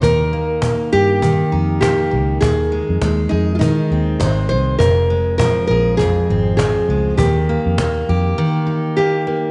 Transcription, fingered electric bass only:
X:1
M:4/4
L:1/16
Q:"Swing 16ths" 1/4=101
K:Ebmix
V:1 name="Fingered electric bass" clef=bass
E,,6 G,,4 F,,4 D,,2 | E,,3 F,, E,,2 F,,3 z E,,2 A,,,2 C,,2 | F,,,6 B,,,4 A,,,4 D,,2 | E,,3 F,, E,,2 F,,2 z8 |]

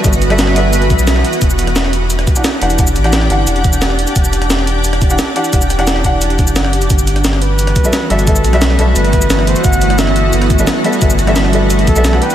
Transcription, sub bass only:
X:1
M:4/4
L:1/16
Q:1/4=175
K:G
V:1 name="Sub bass" clef=bass
G,,,8- G,,,2 B,,, B,,,3 z2 | E,,,8- E,,,2 z4 E,,,2- | E,,,2 A,,,4 G,,,2 E,,,6- E,,, z | E,,,8 E,,,4 z4 |
E,,,8- E,,,3 F,,,4 E,,, | G,,,8- G,,,2 z4 G,,,2- | G,,,2 B,,,4 B,,,2 G,,,6- G,,, z | G,,,8 G,,,4 z4 |
G,,,8- G,,,2 B,,, B,,,3 z2 |]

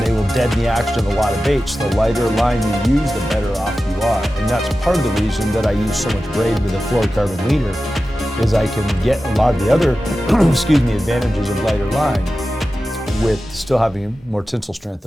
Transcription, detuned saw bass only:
X:1
M:4/4
L:1/16
Q:1/4=129
K:Fm
V:1 name="Detuned saw bass" clef=bass
D,,2 D,,3 D,,2 D,,2 D,,3 z3 D,, | B,,,2 B,,,3 B,,,2 B,,,2 B,,,3 z3 B,,, | C,,2 C,,3 C,,2 C,,2 C,, C,,3 C,,3 | z2 F,,,3 F,,,2 F,,,2 F,,,3 F,,3 F,, |
z2 D,,3 D,,2 D,,2 D,,3 z3 D,, | B,,,2 B,,,3 B,,,2 B,,,2 B,,,3 B,,,3 B,,, | z2 C,,3 C,,2 C,,2 C,, C,,3 C,,3 | F,,,2 z12 z2 |]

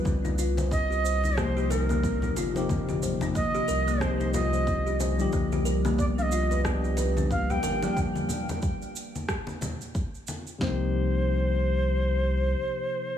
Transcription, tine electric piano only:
X:1
M:4/4
L:1/16
Q:"Swing 16ths" 1/4=91
K:Cm
V:1 name="Tine electric piano"
z8 [C,F,B,EG]6- [C,F,B,EG] [C,F,B,EG]- | [C,F,B,EG]8 [C,F,B,EG]6- [C,F,B,EG] [D,F,G,G]- | [D,F,G,G]8 [F,G,DG]6- [F,G,DG] [F,G,DG]- | [F,G,DG]2 z12 z2 |
[C,F,B,EG]16 |]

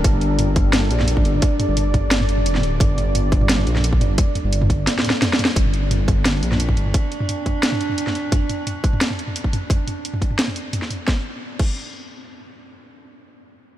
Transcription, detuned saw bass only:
X:1
M:4/4
L:1/16
Q:1/4=174
K:Gm
V:1 name="Detuned saw bass" clef=bass
G,,,8- G,,,2 B,,,4 G,,,2 | z3 G,,,8- G,,, F,,,2 D,,,2 | G,,,8- G,,,2 B,,,4 G,,,2 | z3 G,,,4- G,,, z8 |
G,,,8- G,,,2 B,,,4 G,,,2 | z16 | z16 | z16 |
z16 | z16 |]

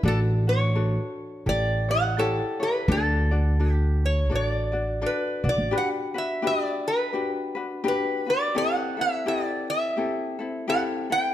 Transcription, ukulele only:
X:1
M:4/4
L:1/8
Q:"Swing" 1/4=85
K:D
V:1 name="Ukulele"
[DFAd] [DF] [DFA]2 [EGA] [EGc] [EGAc] [EGc] | [DFAd] [DFd] [DFA]2 [DFAd] [DFd] [DFAd] [DFd] | [K:G] [DFGB] [DFB] [DFGB]2 [DFGB] [DFB] [DFGB] [DFB] | [CEGA] [CEA] [CEGA]2 [CEGA] [CEA] [CEGA] [CEA] |]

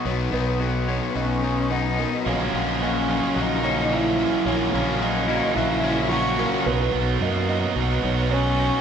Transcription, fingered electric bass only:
X:1
M:4/4
L:1/8
Q:1/4=109
K:B
V:1 name="Fingered electric bass" clef=bass
B,,, B,,,3 B,,,4 | A,,, A,,,3 A,,,4 | A,,, A,,,3 A,,,4 | B,,, B,,, F,,2 B,,, B,,,3 |]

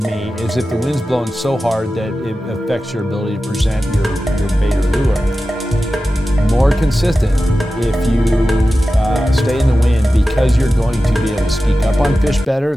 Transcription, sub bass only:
X:1
M:4/4
L:1/16
Q:1/4=135
K:Gdor
V:1 name="Sub bass" clef=bass
z16 | z16 | z3 G,,, z2 G,,, G,,,4- G,,, G,,, z F,,, z | z3 G,,, z2 G,,, G,,,4- G,,, z F,,,2 F,,,- |
F,,,3 F,,, z2 F,,, F,,,4- F,,, F,,, z C,, z | z3 C,, z2 C,, C,,4- C,, z B,,,2 G,,,- | G,,,3 G,,, z2 G,,, G,,,4- G,,, G,,, z F,,, z |]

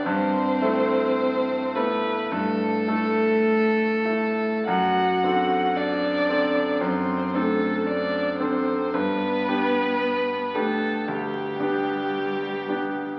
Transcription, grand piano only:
X:1
M:4/4
L:1/8
Q:1/4=55
K:G
V:1 name="Grand piano"
G,, [A,EA]2 [A,EA] G,, [A,EA]2 [A,EA] | F,, [CDA]2 [CDA] F,, [CDA]2 [CDA] | G,, [B,DG]2 [B,DG] D,, [B,DG]2 [B,DG] |]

